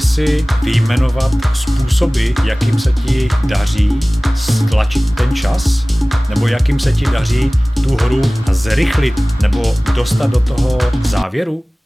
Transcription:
<<
  \new Staff \with { instrumentName = "Analog synth bass" } { \clef bass \time 4/4 \key c \major \tempo 4 = 128 r8 a,,8 r8 a,8 r8 a,,8 r8 a,,8 | r8 a,,8 r8 a,8 r8 a,,8 r8 a,,8 | r8 a,,8 r8 a,8 r8 a,,8 r8 a,,8 | r8 a,,8 r8 a,8 r8 a,,8 r8 a,,8 |
r8 a,,8 r8 a,8 r8 a,,8 r8 a,,8 | r8 a,,8 r8 a,8 r8 a,,8 r8 a,,8 | }
  \new DrumStaff \with { instrumentName = "Drums" } \drummode { \time 4/4 <hh bd>16 hh16 <cgho hho>16 hh16 <hc hh bd>16 <cgho hh>16 <hho toml>16 hh16 <cgho hh bd>16 hh16 hho16 <cgho hh>16 <hc hh bd>16 hh16 <cgho hho>16 hh16 | <hh bd>16 <cgho hh>16 hho16 hh16 <hc cgho hh bd>16 hh16 <hho sn>16 <cgho hh>16 <hh bd>16 <hh sn>16 <cgho hho toml>16 hh16 <hc hh bd>16 <cgho hh toml>16 hho16 hh16 | <hh bd>16 <cgho hh>16 hho16 hh16 <hc cgho hh bd>16 hh16 <hho sn toml>16 <cgho hh>16 <hh bd>16 hh16 <cgho hho>16 hh16 <hc hh bd>16 <cgho hh>16 hho16 hh16 | <cgho hh bd>16 hh16 hho16 <cgho hh>16 <hc hh bd>16 hh16 <cgho hho>16 hh16 <hh bd>16 <cgho hh>16 <hho toml>16 hh16 <hc cgho hh bd>16 <hh toml>16 hho16 <cgho hh>16 |
<hh bd>16 hh16 <cgho hho>16 hh16 <hc hh bd>16 <cgho hh>16 <hho sn toml>16 hh16 <cgho hh bd>16 hh16 hho16 <cgho hh>16 <hc hh bd>16 hh16 <cgho hho>16 hh16 | <hh bd>16 <cgho hh sn>16 hho16 hh16 <hc cgho hh bd>16 hh16 <hho toml>16 <cgho hh>16 <hh bd>16 <hh sn>16 <cgho hho toml>16 hh16 <hc hh bd>16 <cgho hh sn toml>16 <hho sn>16 <hh sn>16 | }
>>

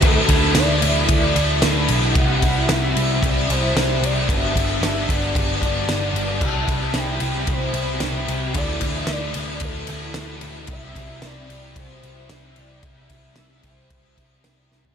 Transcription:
<<
  \new Staff \with { instrumentName = "Soft synth lead" } { \time 4/4 \key c \major \tempo 4 = 112 a'4 d''4 d''4. r8 | fis''4 e''4 d''8 c''4 d''8 | e''4 e''8 d''4 d''4. | a''4 g''4 c''4 r4 |
d''8. e''16 d''4 a'4 r4 | e''4 d''4 c''4 e''8 d''8 | e''4 e''8 c''4. r4 | }
  \new Staff \with { instrumentName = "Overdriven electric guitar" } { \time 4/4 \key c \major <d e a e'>8 <e a e'>8 <d e a e'>8 <e a e'>4 <e a e'>8 <d e a e'>4 | <c g c' e'>8 <g c' e'>8 <c g c' e'>8 <g c' e'>4 <g c' e'>8 <c g c' e'>4 | <g, d g b d'>8 <g b d'>8 <d g b d'>8 <g b d'>4 <g b d'>8 <d g b d'>4 | <c g c' e'>8 <g c' e'>8 <c g c' e'>8 <g c' e'>4 <g c' e'>8 <c g c' e'>4 |
<d e a e'>8 <e a e'>8 <d e a e'>8 <e a e'>4 <e a e'>8 <d e a e'>4 | <c g c' e'>8 <g c' e'>8 <c g c' e'>8 <g c' e'>4 <g c' e'>8 <c g c' e'>4 | <c g c' e'>8 <g c' e'>8 <c g c' e'>8 <g c' e'>4 <g c' e'>8 <c g c' e'>4 | }
  \new Staff \with { instrumentName = "Picked electric bass" } { \clef bass \time 4/4 \key c \major d,8 d,8 d,8 d,8 d,8 d,8 d,8 b,,8 | c,8 c,8 c,8 c,8 c,8 c,8 c,8 c,8 | g,,8 g,,8 g,,8 g,,8 g,,8 g,,8 g,,8 g,,8 | c,8 c,8 c,8 c,8 c,8 c,8 c,8 c,8 |
d,8 d,8 d,8 d,8 d,8 d,8 d,8 d,8 | c,8 c,8 c,8 c,8 c,8 c,8 c,8 c,8 | c,8 c,8 c,8 c,8 c,8 c,8 c,8 c,8 | }
  \new DrumStaff \with { instrumentName = "Drums" } \drummode { \time 4/4 <bd cymr>8 <bd cymr>8 <cymr sn>8 cymr8 <bd cymr>8 cymr8 <cymr sn>8 cymr8 | <bd cymr>8 <bd cymr>8 <cymr sn>8 cymr8 <bd cymr>8 cymr8 <cymr sn>8 cymr8 | <bd cymr>8 <bd cymr>8 <cymr sn>8 <bd cymr>8 <bd cymr>8 <bd cymr>8 <cymr sn>8 cymr8 | <cymc bd>8 <bd cymr>8 <cymr sn>8 cymr8 <bd cymr>8 cymr8 <cymr sn>8 cymr8 |
<bd cymr>8 <bd cymr>8 <cymr sn>8 cymr8 <bd cymr>8 cymr8 <cymr sn>8 cymr8 | <bd cymr>8 <bd cymr>8 <cymr sn>8 cymr8 <bd cymr>8 cymr8 <cymr sn>8 cymr8 | <bd cymr>8 <bd cymr>8 <cymr sn>8 <bd cymr>8 <bd cymr>8 <bd cymr>8 <cymr sn>8 sn16 tomfh16 | }
>>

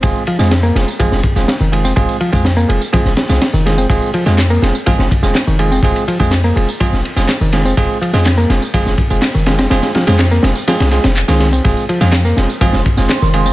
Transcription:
<<
  \new Staff \with { instrumentName = "Ambient pad" } { \time 4/4 \key f \minor \tempo 4 = 124 r1 | r1 | r1 | r1 |
r1 | r1 | <aes' c'' f'' c'''>1 | }
  \new Staff \with { instrumentName = "Tine electric piano" } { \time 4/4 \key f \minor <aes c' f' aes'>8 r16 <aes c' f' aes'>16 r8 <aes c' f' aes'>16 r16 <aes c' f' aes'>8 r16 <aes c' f' aes'>16 r8 <aes c' f' aes'>8 | <aes c' f' aes'>8 r16 <aes c' f' aes'>16 r8 <aes c' f' aes'>16 r16 <aes c' f' aes'>8 r16 <aes c' f' aes'>16 r8 <aes c' f' aes'>8 | <aes c' f' aes'>8 r16 <aes c' f' aes'>16 r8 <aes c' f' aes'>16 r16 <aes c' f' aes'>8 r16 <aes c' f' aes'>16 r8 <aes c' f' aes'>8 | <aes c' f' aes'>8 r16 <aes c' f' aes'>16 r8 <aes c' f' aes'>16 r16 <aes c' f' aes'>8 r16 <aes c' f' aes'>16 r8 <aes c' f' aes'>8 |
<aes c' f' aes'>8 r16 <aes c' f' aes'>16 r8 <aes c' f' aes'>16 r16 <aes c' f' aes'>8 r16 <aes c' f' aes'>16 r8 <aes c' f' aes'>8 | <aes c' f' aes'>8 r16 <aes c' f' aes'>16 r8 <aes c' f' aes'>16 r16 <aes c' f' aes'>8 <aes c' f' aes'>16 r8 <aes c' f' aes'>8 r16 | <aes c' f' aes'>8 r16 <aes c' f' aes'>16 r8 <aes c' f' aes'>16 r16 <aes c' f' aes'>8 r16 <aes c' f' aes'>16 r8 <aes c' f' aes'>8 | }
  \new Staff \with { instrumentName = "Picked electric bass" } { \clef bass \time 4/4 \key f \minor r8 f16 aes16 r16 bes16 r8 f16 r4 ees8 c'16 | r8 f16 aes16 r16 bes16 r8 f16 r4 ees8 c'16 | r8 f16 aes16 r16 bes16 r8 f16 r4 ees8 c'16 | r8 f16 aes16 r16 bes16 r8 f16 r4 ees8 c'16 |
r8 f16 aes16 r16 bes16 r8 f16 r4 ees8 c'16 | r8 f16 aes16 r16 bes16 r8 f16 r4 ees8 c'16 | r8 f16 f8 bes16 r8 f16 r4 ees8 c'16 | }
  \new Staff \with { instrumentName = "808-style bass" } { \clef bass \time 4/4 \key f \minor f,,16 r8 f,8. f,,16 r16 f,,16 f,,16 r16 f,,16 r16 f,,8. | f,,16 r8 f,8. f,,16 r8 f,,16 r16 c,16 r16 f,,8. | f,,16 r8 f,8. f,,16 r16 f,,16 f,,16 r16 f,,16 r16 f,,8. | f,,16 r8 f,8. f,,16 r8 f,,16 r16 f,,16 r16 f,,8. |
f,,16 r8 f,8. f,,16 r16 f,,16 f,,16 r16 f,,16 r16 f,,8. | f,,16 r8 f,8. f,,16 r8 c,8 f,,8 c,8. | f,,16 r8 f,8. f,,16 r16 f,,16 f,,16 r16 f,,16 r16 f,,8. | }
  \new DrumStaff \with { instrumentName = "Drums" } \drummode { \time 4/4 <bd cymr tamb>16 tamb16 cymr16 <sn tamb>16 <cymr sn tamb>16 tamb16 <cymr sn>16 tamb16 <bd cymr tamb>16 <sn tamb>16 <bd cymr>16 <sn tamb>16 <cymr sn tamb>16 tamb16 cymr16 tamb16 | <bd cymr tamb>16 <cymr tamb>16 cymr16 <bd tamb>16 <cymr sn tamb>16 tamb16 cymr16 tamb16 <bd cymr tamb>16 <sn tamb>16 <cymr sn>16 <sn tamb>16 <cymr sn tamb>16 tamb16 <cymr sn>16 tamb16 | <bd cymr tamb>16 tamb16 cymr16 <sn tamb>16 <hc cymr sn tamb>16 tamb16 <cymr sn>16 tamb16 <bd cymr tamb>16 <sn tamb>16 <bd cymr>16 <sn tamb>16 <hc cymr sn tamb>16 tamb16 cymr16 tamb16 | <bd cymr tamb>16 <cymr tamb>16 cymr16 <bd tamb>16 <hc cymr sn tamb>16 tamb16 cymr16 tamb16 <bd cymr tamb>16 <sn tamb>16 cymr16 <sn tamb>16 <hc cymr sn tamb>16 tamb16 <cymr sn>16 tamb16 |
<bd cymr tamb>16 tamb16 cymr16 <sn tamb>16 <hc cymr sn tamb>16 tamb16 <cymr sn>16 tamb16 <bd cymr tamb>16 <sn tamb>16 <bd cymr>16 tamb16 <hc cymr sn tamb>16 tamb16 <cymr sn>16 <cymr sn tamb>16 | <cymr sn tamb>16 <cymr sn tamb>16 <cymr sn>16 <cymr sn tamb>16 <hc cymr sn tamb>16 tamb16 <cymr sn>16 tamb16 <cymr sn tamb>16 <cymr sn tamb>16 <cymr sn>16 <cymr sn tamb>16 <hc tamb>16 <cymr sn tamb>16 <cymr sn>16 tamb16 | <bd cymr tamb>16 tamb16 cymr16 <sn tamb>16 <hc cymr sn tamb>16 tamb16 <cymr sn>16 tamb16 <bd cymr tamb>16 <sn tamb>16 <bd cymr>16 <sn tamb>16 <hc cymr sn tamb>16 tamb16 cymr16 tamb16 | }
>>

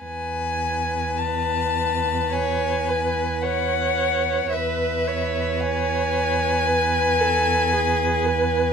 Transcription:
<<
  \new Staff \with { instrumentName = "Violin" } { \time 4/4 \key e \major \tempo 4 = 55 gis''4 a''4 gis''4 fis''4 | e''4 gis''2. | }
  \new Staff \with { instrumentName = "Viola" } { \time 4/4 \key e \major r2 cis''8 b'8 cis''4 | b'8 cis''4. b'8 a'8 gis'8 b'8 | }
  \new Staff \with { instrumentName = "Violin" } { \time 4/4 \key e \major b'1 | b'1 | }
  \new Staff \with { instrumentName = "Cello" } { \clef bass \time 4/4 \key e \major e,1 | e,1 | }
>>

